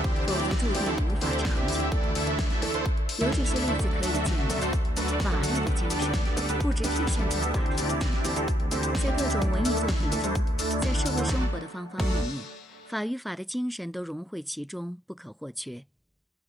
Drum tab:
CC |----------------|----------------|----------------|----------------|
HH |xxoxxxoxxxoxoxox|xxoxxxoxxxoxxxox|xxoxxxoxxxoxoxox|xxoxxxoxxxoxxxox|
SH |----------------|----------------|x-xxx-xxx-xxx-xx|x-xxx-xxx-xxx-xx|
SD |----oo------o---|----oo------o---|----oo------o---|----oo------o---|
BD |o---o---o---o---|o---o---o---o---|o---o---o---o---|o---o---o---o---|

CC |----------------|----------------|------x---------|
HH |xxoxxxoxxxoxoxox|xxoxxxoxxxoxxxox|----------------|
SH |x-xxx-xxx-xxx-xx|x-xxx-xxx-xxx-xx|----------------|
SD |----oo------o---|----oo------o---|o---------------|
BD |o---o---o---o---|o---o---o---o---|o-----o---------|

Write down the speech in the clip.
否则注定无法长久。由这些例子可以见到，法律的精神不只体现在法条中，在各种文艺作品中，在社会生活的方方面面，法与法的精神都融汇其中，不可或缺。